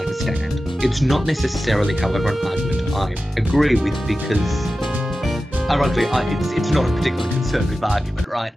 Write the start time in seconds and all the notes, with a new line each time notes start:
Already playing: A#4
0.06 muted fingered electric bass stroke, closed hi-hat, high conga, shekere
0.20 D2 C3, closed hi-hat, high conga, shekere
0.35 kick, closed hi-hat, high conga, shekere
0.50 D3, kick, closed hi-hat, low conga, shekere
0.66 F2, snare, closed hi-hat
0.79 G#1 G#4, closed hi-hat, high conga, shekere
0.96 closed hi-hat, low conga
1.09 G#1 F3 G4, kick, closed hi-hat, high conga, shekere
1.25 snare, closed hi-hat, shekere
1.37 G#4, muted fingered electric bass stroke, kick, closed hi-hat, high conga, shekere
1.54 G1 G3, snare, closed hi-hat
1.68 A#4, open hi-hat, high conga, low conga, shekere
1.83 D#3, snare, closed hi-hat, shekere
1.97 A#1 F3, kick, closed hi-hat, shekere
2.14 D3
2.27 closed hi-hat, shekere
2.42 closed hi-hat, high conga, shekere
2.57 A#1 C3, closed hi-hat, high conga, shekere
2.72 kick, closed hi-hat, high conga, shekere
2.86 D3, kick, snare, open hi-hat, low conga, shekere
3.01 G#1, closed hi-hat
3.16 G#1, closed hi-hat, high conga, shekere
3.32 closed hi-hat
3.45 G#1 F3, kick, snare, closed hi-hat, high conga, shekere
3.62 closed hi-hat, shekere
3.75 G2 G4, kick, closed hi-hat, high conga, shekere
3.80 D#4
3.91 C2 G3, snare, closed hi-hat
4.05 open hi-hat, high conga, low conga, shekere
4.19 D#3, snare, closed hi-hat, shekere
4.34 A#1 G#2 F3 F4 G#4, kick, crash, low conga, shekere
4.51 D3, kick
4.64 snare, closed hi-hat, high conga, shekere
4.77 A#1 C3 C5, closed hi-hat
4.82 G#4, snare
4.94 C3, closed hi-hat, shekere
5.10 muted fingered electric bass stroke, snare, high conga
5.21 D3 D5, kick, high conga, low conga, shekere
5.25 A#2 A#4, snare, open hi-hat
5.40 closed hi-hat
5.51 G#1 C3 G#4 C5, kick, snare, closed hi-hat, shekere
5.68 G#1, high conga
5.83 F3, snare, closed hi-hat, low conga, shekere
5.96 G#2 F4 G#4, snare, closed hi-hat
6.12 G1, closed hi-hat, high conga, shekere
6.28 G3, closed hi-hat
6.37 F2 F4, high conga, low conga
6.43 D4, closed hi-hat, shekere
6.57 G#2 D#3, closed hi-hat, high conga
6.72 A#1 F3, kick, closed hi-hat, low conga, shekere
6.87 D3, kick, closed hi-hat
7.01 F2, closed hi-hat, high conga, shekere
7.17 snare, closed hi-hat
7.31 C3, closed hi-hat, shekere
7.46 G#1, snare, closed hi-hat
7.60 D3, kick, open hi-hat, high conga, low conga, shekere
7.76 closed hi-hat
7.90 G#1, kick, closed hi-hat, shekere
8.06 closed hi-hat
8.19 F3, kick, closed hi-hat, shekere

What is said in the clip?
I understand. It's not necessarily, however, an argument I agree with because, ironically, I, it's it's not a particularly conservative argument, right?